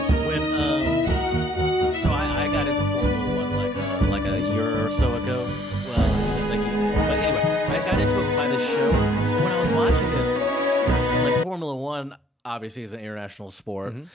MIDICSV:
0, 0, Header, 1, 13, 480
1, 0, Start_track
1, 0, Key_signature, 5, "minor"
1, 0, Tempo, 490196
1, 98, Time_signature, 4, 2, 24, 8
1, 11198, End_track
2, 0, Start_track
2, 0, Title_t, "Violin section"
2, 0, Program_c, 0, 48
2, 93, Note_on_c, 0, 75, 84
2, 803, Note_on_c, 0, 76, 82
2, 815, Note_off_c, 0, 75, 0
2, 1042, Note_on_c, 0, 78, 81
2, 1045, Note_off_c, 0, 76, 0
2, 1507, Note_off_c, 0, 78, 0
2, 1518, Note_on_c, 0, 78, 79
2, 1880, Note_off_c, 0, 78, 0
2, 1884, Note_on_c, 0, 76, 74
2, 2007, Note_off_c, 0, 76, 0
2, 2015, Note_on_c, 0, 74, 87
2, 2955, Note_off_c, 0, 74, 0
2, 2968, Note_on_c, 0, 71, 69
2, 3691, Note_off_c, 0, 71, 0
2, 3705, Note_on_c, 0, 73, 58
2, 3935, Note_on_c, 0, 74, 59
2, 3940, Note_off_c, 0, 73, 0
2, 5581, Note_off_c, 0, 74, 0
2, 5861, Note_on_c, 0, 68, 73
2, 6778, Note_off_c, 0, 68, 0
2, 6815, Note_on_c, 0, 75, 74
2, 7525, Note_on_c, 0, 73, 71
2, 7535, Note_off_c, 0, 75, 0
2, 7768, Note_on_c, 0, 71, 77
2, 7769, Note_off_c, 0, 73, 0
2, 8477, Note_off_c, 0, 71, 0
2, 8497, Note_on_c, 0, 70, 76
2, 8731, Note_off_c, 0, 70, 0
2, 8747, Note_on_c, 0, 68, 65
2, 8977, Note_on_c, 0, 71, 71
2, 8981, Note_off_c, 0, 68, 0
2, 9444, Note_on_c, 0, 70, 69
2, 9456, Note_off_c, 0, 71, 0
2, 9680, Note_on_c, 0, 71, 73
2, 9690, Note_off_c, 0, 70, 0
2, 10167, Note_on_c, 0, 73, 86
2, 10168, Note_off_c, 0, 71, 0
2, 10637, Note_on_c, 0, 71, 87
2, 10652, Note_off_c, 0, 73, 0
2, 11198, Note_off_c, 0, 71, 0
2, 11198, End_track
3, 0, Start_track
3, 0, Title_t, "Flute section"
3, 0, Program_c, 1, 73
3, 5855, Note_on_c, 1, 68, 68
3, 6775, Note_off_c, 1, 68, 0
3, 6793, Note_on_c, 1, 75, 74
3, 7524, Note_off_c, 1, 75, 0
3, 7532, Note_on_c, 1, 73, 69
3, 7773, Note_off_c, 1, 73, 0
3, 7791, Note_on_c, 1, 71, 72
3, 8503, Note_off_c, 1, 71, 0
3, 8506, Note_on_c, 1, 70, 63
3, 8736, Note_off_c, 1, 70, 0
3, 8752, Note_on_c, 1, 68, 63
3, 8983, Note_off_c, 1, 68, 0
3, 8996, Note_on_c, 1, 71, 70
3, 9447, Note_on_c, 1, 70, 71
3, 9466, Note_off_c, 1, 71, 0
3, 9686, Note_off_c, 1, 70, 0
3, 9698, Note_on_c, 1, 71, 67
3, 10167, Note_off_c, 1, 71, 0
3, 10174, Note_on_c, 1, 73, 84
3, 10646, Note_off_c, 1, 73, 0
3, 10646, Note_on_c, 1, 71, 81
3, 11198, Note_off_c, 1, 71, 0
3, 11198, End_track
4, 0, Start_track
4, 0, Title_t, "French horn section"
4, 0, Program_c, 2, 60
4, 0, Note_on_c, 2, 61, 81
4, 86, Note_on_c, 2, 63, 88
4, 102, Note_off_c, 2, 61, 0
4, 800, Note_on_c, 2, 64, 90
4, 811, Note_off_c, 2, 63, 0
4, 1046, Note_on_c, 2, 66, 94
4, 1049, Note_off_c, 2, 64, 0
4, 1510, Note_off_c, 2, 66, 0
4, 1522, Note_on_c, 2, 66, 95
4, 1881, Note_off_c, 2, 66, 0
4, 1894, Note_on_c, 2, 64, 77
4, 2010, Note_on_c, 2, 62, 94
4, 2012, Note_off_c, 2, 64, 0
4, 2955, Note_on_c, 2, 59, 79
4, 2972, Note_off_c, 2, 62, 0
4, 3660, Note_on_c, 2, 61, 66
4, 3670, Note_off_c, 2, 59, 0
4, 3912, Note_off_c, 2, 61, 0
4, 3920, Note_on_c, 2, 62, 67
4, 5607, Note_off_c, 2, 62, 0
4, 5850, Note_on_c, 2, 68, 81
4, 6773, Note_off_c, 2, 68, 0
4, 6804, Note_on_c, 2, 75, 94
4, 7527, Note_on_c, 2, 73, 80
4, 7529, Note_off_c, 2, 75, 0
4, 7767, Note_on_c, 2, 71, 81
4, 7770, Note_off_c, 2, 73, 0
4, 8478, Note_on_c, 2, 70, 86
4, 8491, Note_off_c, 2, 71, 0
4, 8726, Note_off_c, 2, 70, 0
4, 8733, Note_on_c, 2, 68, 85
4, 8969, Note_off_c, 2, 68, 0
4, 9004, Note_on_c, 2, 71, 85
4, 9462, Note_on_c, 2, 70, 81
4, 9470, Note_off_c, 2, 71, 0
4, 9694, Note_off_c, 2, 70, 0
4, 9697, Note_on_c, 2, 71, 74
4, 10175, Note_on_c, 2, 73, 99
4, 10177, Note_off_c, 2, 71, 0
4, 10646, Note_off_c, 2, 73, 0
4, 10653, Note_on_c, 2, 71, 101
4, 11198, Note_off_c, 2, 71, 0
4, 11198, End_track
5, 0, Start_track
5, 0, Title_t, "Woodwind section"
5, 0, Program_c, 3, 71
5, 5827, Note_on_c, 3, 71, 65
5, 5828, Note_on_c, 3, 59, 68
5, 5829, Note_on_c, 3, 68, 68
5, 5833, Note_on_c, 3, 63, 65
5, 9643, Note_off_c, 3, 59, 0
5, 9643, Note_off_c, 3, 71, 0
5, 9644, Note_off_c, 3, 68, 0
5, 9646, Note_off_c, 3, 63, 0
5, 9682, Note_on_c, 3, 59, 80
5, 9682, Note_on_c, 3, 71, 76
5, 9683, Note_on_c, 3, 75, 81
5, 9684, Note_on_c, 3, 66, 80
5, 11198, Note_off_c, 3, 59, 0
5, 11198, Note_off_c, 3, 66, 0
5, 11198, Note_off_c, 3, 71, 0
5, 11198, Note_off_c, 3, 75, 0
5, 11198, End_track
6, 0, Start_track
6, 0, Title_t, "Violin section"
6, 0, Program_c, 4, 48
6, 89, Note_on_c, 4, 75, 88
6, 813, Note_off_c, 4, 75, 0
6, 826, Note_on_c, 4, 76, 75
6, 1048, Note_on_c, 4, 78, 84
6, 1062, Note_off_c, 4, 76, 0
6, 1527, Note_off_c, 4, 78, 0
6, 1539, Note_on_c, 4, 78, 79
6, 1890, Note_off_c, 4, 78, 0
6, 1901, Note_on_c, 4, 76, 64
6, 2016, Note_off_c, 4, 76, 0
6, 2043, Note_on_c, 4, 74, 89
6, 2969, Note_on_c, 4, 71, 72
6, 2970, Note_off_c, 4, 74, 0
6, 3677, Note_off_c, 4, 71, 0
6, 3684, Note_on_c, 4, 73, 61
6, 3925, Note_off_c, 4, 73, 0
6, 3933, Note_on_c, 4, 74, 66
6, 5579, Note_off_c, 4, 74, 0
6, 5861, Note_on_c, 4, 59, 71
6, 6778, Note_off_c, 4, 59, 0
6, 6808, Note_on_c, 4, 68, 88
6, 7531, Note_off_c, 4, 68, 0
6, 7549, Note_on_c, 4, 64, 71
6, 7771, Note_on_c, 4, 63, 82
6, 7782, Note_off_c, 4, 64, 0
6, 8478, Note_off_c, 4, 63, 0
6, 8486, Note_on_c, 4, 61, 73
6, 8725, Note_off_c, 4, 61, 0
6, 8740, Note_on_c, 4, 59, 71
6, 8975, Note_on_c, 4, 63, 78
6, 8978, Note_off_c, 4, 59, 0
6, 9447, Note_on_c, 4, 61, 76
6, 9455, Note_off_c, 4, 63, 0
6, 9691, Note_off_c, 4, 61, 0
6, 9691, Note_on_c, 4, 63, 75
6, 10174, Note_off_c, 4, 63, 0
6, 10176, Note_on_c, 4, 64, 83
6, 10656, Note_on_c, 4, 63, 99
6, 10657, Note_off_c, 4, 64, 0
6, 11198, Note_off_c, 4, 63, 0
6, 11198, End_track
7, 0, Start_track
7, 0, Title_t, "Viola section"
7, 0, Program_c, 5, 48
7, 0, Note_on_c, 5, 75, 55
7, 97, Note_on_c, 5, 70, 72
7, 320, Note_off_c, 5, 70, 0
7, 338, Note_on_c, 5, 70, 54
7, 416, Note_off_c, 5, 70, 0
7, 578, Note_on_c, 5, 70, 52
7, 656, Note_off_c, 5, 70, 0
7, 822, Note_on_c, 5, 70, 56
7, 900, Note_off_c, 5, 70, 0
7, 1062, Note_on_c, 5, 70, 69
7, 1283, Note_off_c, 5, 70, 0
7, 1308, Note_on_c, 5, 70, 53
7, 1386, Note_off_c, 5, 70, 0
7, 1554, Note_on_c, 5, 70, 62
7, 1632, Note_off_c, 5, 70, 0
7, 1777, Note_on_c, 5, 70, 57
7, 1855, Note_off_c, 5, 70, 0
7, 1975, Note_off_c, 5, 75, 0
7, 2011, Note_on_c, 5, 74, 61
7, 2016, Note_on_c, 5, 71, 64
7, 2239, Note_off_c, 5, 71, 0
7, 2254, Note_on_c, 5, 71, 51
7, 2332, Note_off_c, 5, 71, 0
7, 2493, Note_on_c, 5, 71, 49
7, 2571, Note_off_c, 5, 71, 0
7, 2733, Note_on_c, 5, 71, 48
7, 2811, Note_off_c, 5, 71, 0
7, 2971, Note_on_c, 5, 71, 60
7, 3196, Note_off_c, 5, 71, 0
7, 3213, Note_on_c, 5, 71, 42
7, 3291, Note_off_c, 5, 71, 0
7, 3450, Note_on_c, 5, 71, 54
7, 3528, Note_off_c, 5, 71, 0
7, 3690, Note_on_c, 5, 71, 46
7, 3768, Note_off_c, 5, 71, 0
7, 3924, Note_on_c, 5, 71, 54
7, 4152, Note_off_c, 5, 71, 0
7, 4168, Note_on_c, 5, 71, 37
7, 4246, Note_off_c, 5, 71, 0
7, 4399, Note_on_c, 5, 71, 38
7, 4477, Note_off_c, 5, 71, 0
7, 4636, Note_on_c, 5, 71, 41
7, 4714, Note_off_c, 5, 71, 0
7, 4880, Note_on_c, 5, 71, 53
7, 5109, Note_off_c, 5, 71, 0
7, 5127, Note_on_c, 5, 71, 35
7, 5205, Note_off_c, 5, 71, 0
7, 5361, Note_on_c, 5, 71, 38
7, 5439, Note_off_c, 5, 71, 0
7, 5597, Note_on_c, 5, 71, 37
7, 5617, Note_off_c, 5, 74, 0
7, 5675, Note_off_c, 5, 71, 0
7, 5836, Note_on_c, 5, 59, 69
7, 5838, Note_on_c, 5, 51, 61
7, 6067, Note_off_c, 5, 59, 0
7, 6069, Note_off_c, 5, 51, 0
7, 6084, Note_on_c, 5, 56, 41
7, 6086, Note_on_c, 5, 51, 39
7, 6163, Note_off_c, 5, 56, 0
7, 6165, Note_off_c, 5, 51, 0
7, 6809, Note_on_c, 5, 51, 69
7, 6809, Note_on_c, 5, 59, 68
7, 7030, Note_off_c, 5, 51, 0
7, 7035, Note_off_c, 5, 59, 0
7, 7042, Note_on_c, 5, 51, 49
7, 7044, Note_on_c, 5, 56, 53
7, 7120, Note_off_c, 5, 51, 0
7, 7122, Note_off_c, 5, 56, 0
7, 7530, Note_on_c, 5, 51, 57
7, 7531, Note_on_c, 5, 56, 51
7, 7608, Note_off_c, 5, 51, 0
7, 7609, Note_off_c, 5, 56, 0
7, 7763, Note_on_c, 5, 51, 61
7, 7764, Note_on_c, 5, 59, 63
7, 7991, Note_off_c, 5, 51, 0
7, 7992, Note_off_c, 5, 59, 0
7, 8009, Note_on_c, 5, 56, 49
7, 8011, Note_on_c, 5, 51, 49
7, 8087, Note_off_c, 5, 56, 0
7, 8090, Note_off_c, 5, 51, 0
7, 8724, Note_on_c, 5, 59, 64
7, 8729, Note_on_c, 5, 51, 77
7, 8952, Note_off_c, 5, 59, 0
7, 8955, Note_off_c, 5, 51, 0
7, 8966, Note_on_c, 5, 51, 51
7, 8966, Note_on_c, 5, 56, 46
7, 9044, Note_off_c, 5, 51, 0
7, 9045, Note_off_c, 5, 56, 0
7, 9451, Note_on_c, 5, 56, 55
7, 9453, Note_on_c, 5, 51, 56
7, 9530, Note_off_c, 5, 56, 0
7, 9531, Note_off_c, 5, 51, 0
7, 9679, Note_on_c, 5, 51, 73
7, 9679, Note_on_c, 5, 59, 77
7, 9910, Note_off_c, 5, 51, 0
7, 9910, Note_off_c, 5, 59, 0
7, 9927, Note_on_c, 5, 51, 52
7, 9928, Note_on_c, 5, 54, 45
7, 10006, Note_off_c, 5, 51, 0
7, 10006, Note_off_c, 5, 54, 0
7, 10648, Note_on_c, 5, 51, 79
7, 10649, Note_on_c, 5, 59, 79
7, 10870, Note_off_c, 5, 51, 0
7, 10876, Note_off_c, 5, 59, 0
7, 10880, Note_on_c, 5, 54, 56
7, 10881, Note_on_c, 5, 51, 61
7, 10959, Note_off_c, 5, 54, 0
7, 10960, Note_off_c, 5, 51, 0
7, 11198, End_track
8, 0, Start_track
8, 0, Title_t, "Timpani"
8, 0, Program_c, 6, 47
8, 5852, Note_on_c, 6, 44, 80
8, 6534, Note_off_c, 6, 44, 0
8, 11198, End_track
9, 0, Start_track
9, 0, Title_t, "Cello section"
9, 0, Program_c, 7, 48
9, 111, Note_on_c, 7, 39, 77
9, 189, Note_off_c, 7, 39, 0
9, 336, Note_on_c, 7, 39, 54
9, 414, Note_off_c, 7, 39, 0
9, 575, Note_on_c, 7, 39, 53
9, 653, Note_off_c, 7, 39, 0
9, 816, Note_on_c, 7, 39, 52
9, 894, Note_off_c, 7, 39, 0
9, 1065, Note_on_c, 7, 39, 78
9, 1143, Note_off_c, 7, 39, 0
9, 1305, Note_on_c, 7, 39, 54
9, 1383, Note_off_c, 7, 39, 0
9, 1541, Note_on_c, 7, 39, 56
9, 1619, Note_off_c, 7, 39, 0
9, 1773, Note_on_c, 7, 39, 55
9, 1851, Note_off_c, 7, 39, 0
9, 2003, Note_on_c, 7, 43, 73
9, 2081, Note_off_c, 7, 43, 0
9, 2243, Note_on_c, 7, 43, 51
9, 2322, Note_off_c, 7, 43, 0
9, 2480, Note_on_c, 7, 43, 50
9, 2558, Note_off_c, 7, 43, 0
9, 2727, Note_on_c, 7, 43, 49
9, 2805, Note_off_c, 7, 43, 0
9, 2969, Note_on_c, 7, 43, 67
9, 3048, Note_off_c, 7, 43, 0
9, 3197, Note_on_c, 7, 43, 45
9, 3276, Note_off_c, 7, 43, 0
9, 3441, Note_on_c, 7, 43, 47
9, 3520, Note_off_c, 7, 43, 0
9, 3682, Note_on_c, 7, 43, 41
9, 3760, Note_off_c, 7, 43, 0
9, 3922, Note_on_c, 7, 43, 57
9, 4000, Note_off_c, 7, 43, 0
9, 4168, Note_on_c, 7, 43, 40
9, 4246, Note_off_c, 7, 43, 0
9, 4400, Note_on_c, 7, 43, 41
9, 4478, Note_off_c, 7, 43, 0
9, 4636, Note_on_c, 7, 43, 38
9, 4715, Note_off_c, 7, 43, 0
9, 4875, Note_on_c, 7, 43, 54
9, 4953, Note_off_c, 7, 43, 0
9, 5110, Note_on_c, 7, 43, 39
9, 5188, Note_off_c, 7, 43, 0
9, 5354, Note_on_c, 7, 43, 40
9, 5432, Note_off_c, 7, 43, 0
9, 5590, Note_on_c, 7, 43, 39
9, 5668, Note_off_c, 7, 43, 0
9, 5839, Note_on_c, 7, 56, 66
9, 6767, Note_off_c, 7, 56, 0
9, 6804, Note_on_c, 7, 63, 77
9, 7529, Note_off_c, 7, 63, 0
9, 7543, Note_on_c, 7, 61, 69
9, 7771, Note_on_c, 7, 59, 68
9, 7778, Note_off_c, 7, 61, 0
9, 8492, Note_on_c, 7, 58, 66
9, 8493, Note_off_c, 7, 59, 0
9, 8728, Note_on_c, 7, 56, 68
9, 8733, Note_off_c, 7, 58, 0
9, 8970, Note_on_c, 7, 59, 73
9, 8971, Note_off_c, 7, 56, 0
9, 9443, Note_off_c, 7, 59, 0
9, 9449, Note_on_c, 7, 58, 74
9, 9692, Note_off_c, 7, 58, 0
9, 9693, Note_on_c, 7, 59, 71
9, 10170, Note_on_c, 7, 61, 84
9, 10174, Note_off_c, 7, 59, 0
9, 10648, Note_on_c, 7, 59, 82
9, 10653, Note_off_c, 7, 61, 0
9, 11198, Note_off_c, 7, 59, 0
9, 11198, End_track
10, 0, Start_track
10, 0, Title_t, "Double bass section"
10, 0, Program_c, 8, 48
10, 97, Note_on_c, 8, 39, 73
10, 176, Note_off_c, 8, 39, 0
10, 343, Note_on_c, 8, 39, 56
10, 421, Note_off_c, 8, 39, 0
10, 589, Note_on_c, 8, 39, 56
10, 668, Note_off_c, 8, 39, 0
10, 826, Note_on_c, 8, 39, 52
10, 904, Note_off_c, 8, 39, 0
10, 1068, Note_on_c, 8, 39, 72
10, 1147, Note_off_c, 8, 39, 0
10, 1299, Note_on_c, 8, 39, 55
10, 1378, Note_off_c, 8, 39, 0
10, 1540, Note_on_c, 8, 39, 57
10, 1618, Note_off_c, 8, 39, 0
10, 1775, Note_on_c, 8, 39, 53
10, 1854, Note_off_c, 8, 39, 0
10, 2010, Note_on_c, 8, 31, 76
10, 2089, Note_off_c, 8, 31, 0
10, 2255, Note_on_c, 8, 31, 54
10, 2333, Note_off_c, 8, 31, 0
10, 2491, Note_on_c, 8, 31, 52
10, 2569, Note_off_c, 8, 31, 0
10, 2734, Note_on_c, 8, 31, 51
10, 2813, Note_off_c, 8, 31, 0
10, 2968, Note_on_c, 8, 31, 68
10, 3046, Note_off_c, 8, 31, 0
10, 3210, Note_on_c, 8, 31, 46
10, 3288, Note_off_c, 8, 31, 0
10, 3457, Note_on_c, 8, 31, 46
10, 3535, Note_off_c, 8, 31, 0
10, 3696, Note_on_c, 8, 31, 42
10, 3775, Note_off_c, 8, 31, 0
10, 3931, Note_on_c, 8, 31, 60
10, 4009, Note_off_c, 8, 31, 0
10, 4176, Note_on_c, 8, 31, 43
10, 4254, Note_off_c, 8, 31, 0
10, 4408, Note_on_c, 8, 31, 43
10, 4486, Note_off_c, 8, 31, 0
10, 4657, Note_on_c, 8, 31, 39
10, 4735, Note_off_c, 8, 31, 0
10, 4895, Note_on_c, 8, 31, 54
10, 4974, Note_off_c, 8, 31, 0
10, 5144, Note_on_c, 8, 31, 41
10, 5223, Note_off_c, 8, 31, 0
10, 5379, Note_on_c, 8, 31, 38
10, 5458, Note_off_c, 8, 31, 0
10, 5614, Note_on_c, 8, 31, 37
10, 5692, Note_off_c, 8, 31, 0
10, 5863, Note_on_c, 8, 32, 67
10, 5941, Note_off_c, 8, 32, 0
10, 6106, Note_on_c, 8, 32, 49
10, 6184, Note_off_c, 8, 32, 0
10, 6815, Note_on_c, 8, 32, 71
10, 6893, Note_off_c, 8, 32, 0
10, 7052, Note_on_c, 8, 32, 49
10, 7130, Note_off_c, 8, 32, 0
10, 7535, Note_on_c, 8, 32, 46
10, 7613, Note_off_c, 8, 32, 0
10, 7772, Note_on_c, 8, 32, 70
10, 7850, Note_off_c, 8, 32, 0
10, 8022, Note_on_c, 8, 32, 54
10, 8101, Note_off_c, 8, 32, 0
10, 8726, Note_on_c, 8, 32, 75
10, 8805, Note_off_c, 8, 32, 0
10, 8967, Note_on_c, 8, 32, 52
10, 9045, Note_off_c, 8, 32, 0
10, 9446, Note_on_c, 8, 32, 55
10, 9524, Note_off_c, 8, 32, 0
10, 9680, Note_on_c, 8, 35, 76
10, 9758, Note_off_c, 8, 35, 0
10, 9921, Note_on_c, 8, 35, 62
10, 9999, Note_off_c, 8, 35, 0
10, 10644, Note_on_c, 8, 35, 86
10, 10723, Note_off_c, 8, 35, 0
10, 10888, Note_on_c, 8, 35, 67
10, 10966, Note_off_c, 8, 35, 0
10, 11198, End_track
11, 0, Start_track
11, 0, Title_t, "Cymbal swell"
11, 0, Program_c, 10, 119
11, 3926, Note_on_c, 10, 60, 55
11, 5850, Note_off_c, 10, 60, 0
11, 11198, End_track
12, 0, Start_track
12, 0, Title_t, "Impact"
12, 0, Program_c, 11, 103
12, 5844, Note_on_c, 11, 60, 70
12, 7769, Note_off_c, 11, 60, 0
12, 11198, End_track
13, 0, Start_track
13, 0, Title_t, "Taiko and cinematic ensemble drums"
13, 89, Note_on_c, 9, 41, 92
13, 187, Note_off_c, 9, 41, 0
13, 1047, Note_on_c, 9, 41, 77
13, 1145, Note_off_c, 9, 41, 0
13, 2006, Note_on_c, 9, 41, 90
13, 2104, Note_off_c, 9, 41, 0
13, 2966, Note_on_c, 9, 41, 77
13, 3064, Note_off_c, 9, 41, 0
13, 3925, Note_on_c, 9, 41, 83
13, 4023, Note_off_c, 9, 41, 0
13, 4883, Note_on_c, 9, 41, 75
13, 4981, Note_off_c, 9, 41, 0
13, 5849, Note_on_c, 9, 41, 92
13, 5947, Note_off_c, 9, 41, 0
13, 6808, Note_on_c, 9, 41, 78
13, 6906, Note_off_c, 9, 41, 0
13, 7279, Note_on_c, 9, 47, 51
13, 7377, Note_off_c, 9, 47, 0
13, 7523, Note_on_c, 9, 47, 49
13, 7621, Note_off_c, 9, 47, 0
13, 7759, Note_on_c, 9, 41, 89
13, 7857, Note_off_c, 9, 41, 0
13, 8725, Note_on_c, 9, 41, 83
13, 8823, Note_off_c, 9, 41, 0
13, 9209, Note_on_c, 9, 47, 55
13, 9307, Note_off_c, 9, 47, 0
13, 9446, Note_on_c, 9, 47, 50
13, 9544, Note_off_c, 9, 47, 0
13, 9686, Note_on_c, 9, 41, 90
13, 9784, Note_off_c, 9, 41, 0
13, 10644, Note_on_c, 9, 41, 84
13, 10741, Note_off_c, 9, 41, 0
13, 11120, Note_on_c, 9, 47, 56
13, 11198, Note_off_c, 9, 47, 0
13, 11198, End_track
0, 0, End_of_file